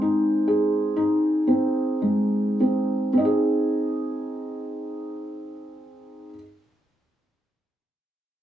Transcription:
felt piano
Already playing: G#3 C4 C5
0.02 D#4
0.48 G#4
0.96 D#4
1.47 C4
2.02 G#3
2.60 C4
3.13 C4
3.17 D#4 D#5
3.25 G#4

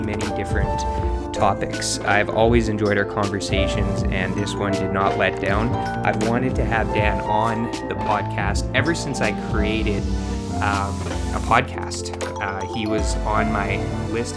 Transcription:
grand piano
Already playing: A#1 F2 A3 D4 F4 F5
0.12 A4
0.28 D5 G5
0.49 A4
0.64 D5 A5
0.84 A4
1.02 F4
1.20 D4
1.36 A1 C5
1.57 A2
1.75 A3
1.93 C4
2.12 F4
2.30 A4
2.47 F4
2.66 C4
2.84 F4
3.02 A4
3.21 F4
3.41 C4
3.52 E5
3.57 A#1 D5
3.79 A#2
3.97 G3
4.16 A#3
4.34 D4
4.53 G4
4.68 A#4 E5
4.88 G4
5.04 A#4 F5
5.23 G4
5.41 D4
5.59 A#3
5.71 A#1 G5
5.95 A#2
6.14 G3
6.35 C4
6.54 E4
6.72 G4
6.89 C5 A5
7.09 E5
7.26 C5 A#5
7.46 G4
7.63 E4
7.83 C4
7.96 A1 A5
8.19 A2
8.38 F3
8.56 C4
8.77 A#1
8.97 A#2
9.15 G3 G5
9.38 A#3
9.57 C2 E5
9.81 G2
10.05 G3
10.29 A#3
10.47 F2 F5
10.77 C3
11.01 F3
11.25 A3
11.49 C4
11.74 F4
11.98 A4
12.21 C5
12.44 A4
12.69 F4
12.89 C4 E5
13.15 A3
13.34 D2 F5
13.65 A2
13.92 A3

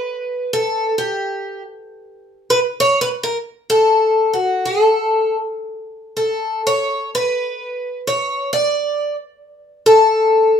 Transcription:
twelve-string acoustic guitar
Already playing: B4
0.53 A4
0.98 G4
2.50 B4
2.80 C#5
3.01 B4
3.23 A#4
3.70 A4
4.34 F#4
4.65 A4
6.17 A4
6.67 C#5
7.15 B4
8.07 C#5
8.53 D5
9.86 A4

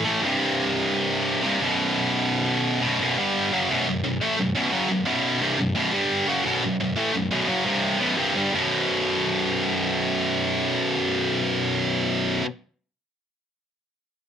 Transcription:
distorted electric guitar
0.05 E3 A3
0.09 A2
0.22 C2 G2
0.26 C3
1.43 C2 G2 C3
1.61 B1 F#2 B2
2.82 B1 F#2 B2
3.01 B1 F#2 B2
3.17 G2 D3 G3
3.52 F#2 C#3 F#3
3.70 B1 F#2 B2
3.87 B1 F#2
4.04 B1 F#2
4.21 A2 E3 A3
4.38 B1 F#2
4.55 B1 F#2 B2
4.72 F#2 C#3 F#3
4.90 B1 F#2
5.05 B1 F#2 B2
5.40 C2 G2 C3
5.58 B1 F#2
5.75 B1 F#2 B2
5.93 G2 D3 G3
6.27 F#2 C#3 F#3
6.45 B1 F#2 B2
6.63 B1 F#2
6.80 B1 F#2
6.97 A2 E3 A3
7.14 B1 F#2
7.31 B1 F#2 B2
7.48 F#2 C#3 F#3
7.65 C2 G2 C3
7.99 B1 F#2 B2
8.17 C2 G2 C3
8.35 G2 D3 G3
8.52 B1 F#2 B2

